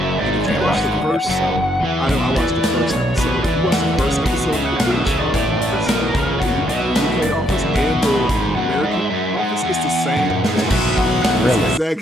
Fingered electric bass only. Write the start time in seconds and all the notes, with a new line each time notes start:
Already playing: F#1
0.22 G#1
0.49 F#1
0.76 G#1
1.02 muted fingered electric bass stroke
1.29 F#1
1.55 F#1
1.82 E2
2.09 B1
2.37 E2
2.91 B1
3.18 B1
3.44 E2
3.99 C#2
4.26 B1
4.53 C#2
4.80 B1
5.07 C#2
5.34 A1
5.88 B1
6.15 C#2
6.42 F#1
6.69 B1
7.22 F#1
7.49 F#1
7.76 B1
8.29 G#1
10.71 B1
10.98 B1
11.24 B1
11.51 A1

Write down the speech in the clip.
And if you watch watched the one first, episode. I, I watched the first episode. If you watch the first episode of the British Office, the the UK Office, and the American Office, it's the same thing. It's Really exact.